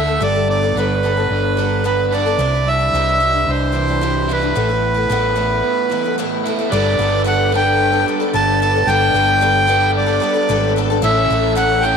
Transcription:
Already playing: D2 D3 A3 E4 A4 E5
0.07 A3 E4 A4
0.21 G1 G3 B3 D4 A4 D5
0.34 B3 D4 A4
0.48 B3 D5
0.63 B3 D4 A4
0.75 G1 G3 B3 D4 A4 B4
1.03 G3 B3 D4 A4
1.17 B3 D4 A4
1.30 G1 D4
1.57 G3 B3 D4 A4
1.84 G3 B3 D4 A4 B4
2.12 G3 B3 D4 A4 D5
2.26 B3 D4 A4
2.38 C2 C3 E3 G3 D4 E4
2.54 G3 D4 E4
2.65 G3 E5
2.79 G3 D4 E4
2.93 C2 C3 E3 G3 D4 E4
3.20 E3 G3 D4 E4
3.33 G3 D4 E4
3.47 C2 D4 C5
3.72 E3 G3 D4 E4
3.88 G3 D4 E4
4.01 C3 E3 G3 D4 E4
4.29 E3 G3 D4 E4 B4
4.41 G3 D4 E4
4.55 A1 A2 E3 A3 B3 E4
4.69 A3 B3 E4
4.81 A3
4.94 A3 B3 E4
5.09 A1 A2 E3 A3 B3 E4
5.36 E3 A3 B3 E4
5.63 B3
5.90 E3 A3 B3 E4
6.04 A3 B3 E4
6.18 A2 E3 A3 B3 E4
6.44 E3 A3 B3 E4
6.48 E4
6.59 A3 B3 E4
6.70 G1 G3 B3 D4 G4 A4 B4 D5
6.99 G1 G3 B3 D4 A4
7.24 G3 B3 D4 A4 F#5
7.52 G3 B3 D4 A4 B4
7.56 G5
7.92 B3 D4 A4
8.06 G3 B3 D4 A4
8.20 B3 D4 A4
8.34 G1 G3 B3 D4 A4 A5
8.60 G3 B3 D4 A4 A5
8.76 B3 D4 A4
8.87 G1 G3 B3 D4 A4 B4 G5
9.14 G1 G3 B3 D4 A4
9.41 G3 B3 D4 A4
9.67 G3 B3 D4 A4 B4
9.97 D5
10.07 B3 D4 A4
10.20 G3 B3 D4 A4
10.34 B3 D4 A4
10.49 G#1 G3 B3 D4 A4
10.76 G3 B3 D4 A4
10.90 B3 D4 A4
11.02 A1 A2 E3 A3 C#4 E4 A4 C#5 E5
11.30 A1 E3 A3 C#4 A4
11.55 A2 E3 A3 C#4 A4 F#5
11.81 E3 A3 E4 G5
11.85 A2 C#4 A4

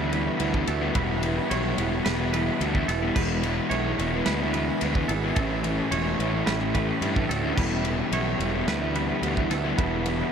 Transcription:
Already playing: D2 E3 E4 G4 B4 F#5
0.00 G3 B3
0.12 E3 G3 B3 E4 B4, ride
0.25 G3 B3 E4
0.38 D2 E3 G3 B3 E4, ride
0.53 G3 B3 E4, kick
0.67 D2 E3 G3 B3 E4 A4, muted distorted electric guitar stroke, ride
0.81 G3 B3 E4
0.95 E1 E3 G3 B3 E4 B4, kick, ride
1.22 E3 G3 B3 E4, ride
1.36 G3 B3 E4
1.49 B1 E3 G3 B3 E4 C#5, ride
1.64 G3 B3 E4
1.76 E1 E3 G3 B3 E4, ride
1.90 G3 B3 E4
2.05 E1 B4, snare, ride
2.19 G3 B3 E4
2.32 E3 G3 B3 E4 B4, ride
2.46 G3 B3 E4
2.60 D2 E3 G3 B3 E4, ride
2.75 G3 B3 E4, kick
2.88 E1 E3 G3 B3 E4 A4, muted distorted electric guitar stroke, snare, ride
3.02 G3 B3 E4
3.15 E1 E3 G#3 B3 E4 B4 G#5, kick, crash
3.43 E3 G#3 B3 E4, ride
3.58 G#3 B3 E4
3.70 B1 E3 G#3 B3 E4 C#5, ride
3.84 G#3 B3 E4
3.98 E1 E3 G#3 B3 E4, ride
4.13 G#3 B3 E4
4.26 D2 B4, snare, ride
4.40 G#3 B3 E4
4.53 E3 G#3 B3 E4 B4, ride
4.69 G#3 B3 E4
4.81 D2 E3 G#3 B3 E4, ride
4.95 G#3 B3 E4, kick
5.08 G#1 E3 G#3 B3 A4, muted distorted electric guitar stroke, ride
5.13 E4
5.24 G#3 B3 E4
5.36 A1 A2 E3 G3 A3 C#4 E4 A4 G5, kick, ride
5.64 E3 G3 A3 C#4 E4, ride
5.79 G3 C#4 E4
5.91 E1 A2 E3 G3 A3 C#4 E4 C#5, ride
6.07 A3 C#4 E4
6.19 A1 E3 G3 A3 C#4 E4, ride
6.33 G3 A3 C#4 E4
6.46 A1 B4, snare, ride
6.60 G3 C#4 E4
6.64 A3
6.74 E3 G3 A3 C#4 E4 B4, kick, ride
6.88 G3 C#4 E4
7.02 G2 A2 E3 G3 A3 C#4 E4, ride
7.15 G3 C#4 E4, kick
7.19 A3
7.29 D2 E3 G3 C#4 E4 A4, muted distorted electric guitar stroke, snare, ride
7.43 A3 C#4 E4
7.56 E1 E3 G3 B3 E4 G4 B4 F#5, kick, crash
7.84 E3 G3 B3 E4, ride
7.99 G3 B3 E4
8.12 B1 E3 G3 B3 E4 C#5, ride
8.26 G3 B3 E4
8.40 E1 E3 G3 B3 E4, ride
8.53 G3 B3 E4
8.67 D2 B4, snare, ride
8.81 G3 B3 E4
8.95 E3 G3 B3 E4 B4, ride
9.08 G3 B3 E4
9.22 D2 E3 G3 B3 E4, ride
9.37 G3 B3 E4, kick
9.50 D2 E3 G3 B3 E4 A4, muted distorted electric guitar stroke, snare, ride
9.64 G3 B3 E4
9.78 E1 E3 G3 B3 E4 B4, kick, ride
10.06 E3 G3 B3 E4, ride
10.20 G3 B3 E4

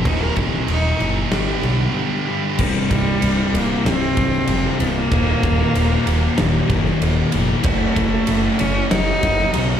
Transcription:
0.04 D#1 D#2 A#2 D#3 F#3 A#3 D#4, kick, crash
0.22 A#4
0.36 C1 C4, kick, crash
0.68 D#1 D#4, crash
0.99 F#1 D#2 A#2 D#3 F#3 A#3 D#4, crash
1.30 G1 G2 D3 G3 B3 D4 G4, snare, crash
1.63 B1, crash
2.27 G2 D3 G3 B3 D4 G4
2.59 C1 C2 G2 C3 G3 D#4, kick, crash
2.90 C1 C2 G2 C3, kick, ride
3.22 C1 C2 G2 C3, ride
3.53 C1 C2 G2 C3 A#3, ride
3.85 C1 C2 G2 C3 C4, snare, ride
4.17 C1 C2 G2 C3, kick, ride
4.33 snare
4.47 F1 C2 G2 C3, ride
4.79 C1 C2 G2 C3 A#3, ride
5.11 D#1 D#2 A#2 D#3 F#3 A#3 D#4, kick, ride
5.43 D#1 D#2 A#2 D#3, kick, ride
5.74 D#1 D#2 A#2 D#3, ride
6.06 D#1 D#2 A#2 D#3, ride
6.38 D#1 D#2 A#2 D#3, snare, ride
6.69 F#1 D#2 A#2 D#3, kick, ride
6.86 snare
7.00 D#1 D#2 A#2 D#3, ride
7.32 F1 D#2 A#2 D#3, ride
7.62 F#1 F#2 C#3 F#3 A3 C#4, kick, ride
7.66 A3 F#4
7.94 F#1 F#2 C#3 F#3, kick, ride
8.27 F#1 F#2 C#3 F#3, ride
8.59 F#1 F#2 C#3 F#3 C#4, ride
8.90 F#1 F#2 C#3 F#3 D#4, snare, ride
9.22 F#1 F#2 C#3 F#3, kick, ride
9.39 snare
9.53 B1 F#2 C#3 F#3, ride

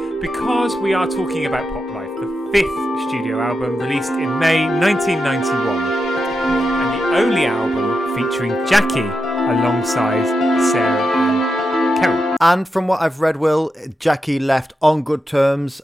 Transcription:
Already playing: G4 A4 A#4 C5 D5
0.11 G4
0.26 D5
0.41 C4 A4
0.71 C5
0.85 C4
1.00 G4
1.16 A#4
1.29 A#4
1.44 G4
1.59 A#4
1.88 C5
2.17 E4
2.46 G4
2.62 D5
2.76 C4 A4
3.06 C5
3.20 C4
3.35 G4
3.50 A#4
3.64 A#4
3.80 G4
3.95 F4 A#4 C5
4.09 C4
4.24 F4 D5
4.54 F4 F5
4.68 F4 G5
4.85 F4
4.97 G4 F5
5.13 F4 A#4
5.26 C4
5.41 G4 D5
5.46 F4
5.70 C4
5.77 F4
5.85 G4 C5
6.07 F4
6.14 G4 C5
6.30 C5
6.37 F4
6.44 C4
6.60 D5
6.68 F4
6.89 F5
6.99 F4
7.03 F4 G5
7.28 F4
7.33 G4 F5
7.48 A#4
7.60 C4 F4
7.77 G4 D5
7.91 F4
8.06 C4
8.20 F4 G4 C5
8.49 G4 C5
8.64 C4 E4 A4 D5
8.79 C4
8.93 E4 E5
9.23 E4 F5
9.37 E4 A5
9.57 E4
9.66 F4 F5
9.82 C5
9.87 E4
9.97 C4
10.11 F4 E5
10.17 E4
10.41 C4 F5
10.48 E4
10.55 F4 D5
10.79 E4
10.84 A4 C5
10.99 D5
11.09 E4
11.14 C4
11.28 E5
11.39 E4
11.58 F5
11.70 E4 A5
12.00 E4 F4 F5
12.17 C5
12.30 C4 E4

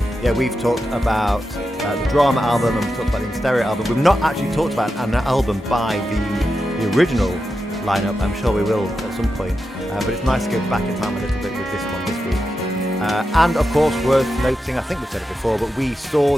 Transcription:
Already playing: G#3 B3 D#4 B4
0.00 G#3 B3 D#4 G#4, kick, shaker
0.14 shaker
0.24 F#3 A3 C#4 E4 F#4 A#4 C#5, kick, shaker
0.30 A#3
0.38 shaker
0.51 A#3, shaker
0.63 C#4 E4 A#4, shaker
0.76 A#3, snare, shaker
0.90 shaker
1.02 kick, shaker
1.14 shaker
1.28 kick, shaker
1.41 snare, shaker
1.53 F#3 C#4 E4 A#4, shaker
1.67 shaker
1.78 F#3 C#4 D#4 E4 A#4, snare, shaker
1.91 shaker
2.03 F#3 B3 C#4 D#4 F#4 B4 C#5, kick
2.18 shaker
2.30 B2 D#3 F#3 B3 C#4 D#4 B4, shaker
2.43 shaker
2.69 F#3 C#4 D#4 B4, shaker
2.81 snare, shaker
2.95 shaker
3.08 kick, shaker
3.20 shaker
3.33 G#3, shaker
3.46 snare, shaker
3.58 F#3 C#4 D#4 B4, shaker
3.72 shaker
3.84 F#3 C#4 D#4 B4, snare, shaker
3.97 shaker
4.08 F#3 G#3 C#4 E4 G#4, kick, shaker
4.12 C#5
4.24 shaker
4.35 C#3 E3 G#3 C#4 E4 G#4, shaker
4.49 shaker
4.62 G#3, shaker
4.73 C#4 E4 G#4, shaker
4.87 G#3, snare, shaker
5.01 shaker
5.13 kick
5.26 shaker
5.39 kick, shaker
5.52 snare, shaker
5.63 G#3 C#4 E4 G#4, shaker
5.77 shaker
5.88 G#3 C#4 D#4 E4 G#4, snare, shaker
6.02 shaker
6.15 G#3 C#4 E4 G#4, kick
6.29 shaker
6.39 E3 G#3 B3 E4 G#4, kick, shaker
6.43 B3 B4
6.54 shaker
6.78 B3 E4 G#4, shaker
6.92 snare, shaker
7.06 shaker
7.18 A#3, kick
7.30 shaker
7.44 G#3, shaker
7.57 snare, shaker
7.68 G#3 B3 E4 G#4, shaker
7.83 shaker
7.95 G#3 B3 E4 G#4, snare, shaker
8.07 shaker
8.20 G#3 B3 E4 G#4, kick
8.35 shaker
8.46 F#3 A#3 C#4 D#4 F#4 A#4 C#5, kick, shaker
8.59 shaker
8.72 A#3, shaker
8.84 C#4 D#4 A#4, shaker
8.98 A#3, snare, shaker
9.11 shaker
9.23 kick, shaker
9.36 shaker
9.49 kick, shaker
9.62 snare, shaker
9.74 F#3 C#4 D#4 A#4
9.88 shaker
9.99 F#3 C#4 D#4 A#4, snare, shaker
10.12 shaker
10.25 F#3 G#3 B3 D#4 F#4 G#4, kick, crash
10.29 B4
10.39 shaker
10.51 G#2 D#3 F#3 B3 D#4 G#4, shaker
10.64 shaker
10.77 shaker
10.90 F#3 B3 D#4 G#4, shaker
11.02 B3, snare, shaker
11.17 shaker
11.29 kick
11.41 shaker
11.55 C#4, shaker
11.69 shaker
11.81 F#3 B3 D#4 G#4, shaker
11.93 shaker
12.06 F#3 A#3 B3 D#4 G#4, snare, shaker
12.18 shaker
12.31 G#3 A#3 C#4 F#4 G#4 A#4, kick, shaker
12.45 shaker
12.57 F#3 A#3 C#4 F#4 G#4, shaker
12.69 shaker
12.83 shaker
12.96 C#4 F#4 G#4, shaker
13.08 G#3, snare, shaker
13.22 shaker
13.35 A#3, kick
13.47 shaker
13.60 kick, shaker
13.73 snare, shaker
13.86 A#3 C#4 F#4 G#4, shaker
13.99 shaker
14.11 A#3 C#4 F#4 G#4, snare, shaker
14.25 shaker
14.37 A#3 C#4 F#4 G#4, kick, shaker

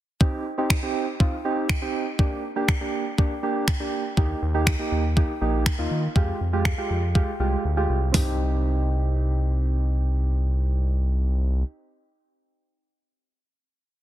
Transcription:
0.21 C4 D#4 G4, kick
0.58 C4 D#4 G4
0.70 finger snap, kick
0.83 C4 D#4 G4
1.20 C4 D#4 F4, kick
1.45 C4 D#4 G4
1.69 finger snap, kick
1.82 C4 D#4 G4
2.19 A#3 D4 G4, kick
2.56 A#3 D4 G4
2.68 finger snap, kick
2.81 A#3 D4 G4
3.18 A#3 D4 G4, kick
3.43 A#3 D4 G4
3.68 finger snap, kick
3.80 A#3 D4 G4
4.17 D#2 A#3 D#4 G4, kick
4.42 D#2
4.54 A#3 D#4 G4
4.67 finger snap, kick
4.79 A#3 D#4 G4
4.92 D#2
5.16 A#3 D#4 G4, kick
5.41 A#1 A#3 D#4 G4
5.66 finger snap, kick
5.78 D#2 A#3 D#4 F4
5.91 D#3
6.16 F2 G#3 F4 G4, kick
6.41 F2
6.53 G#3 F4 G4
6.65 finger snap, kick
6.78 G#3 F4 G4
6.90 F2
7.15 G#3 F4 G4, kick
7.40 C2 G#3 F4 G4
7.65 D2
7.77 G#3 F4 G4
7.89 C2
8.12 C2 C4 D#4, kick, floor tom, open hi-hat
8.16 G4

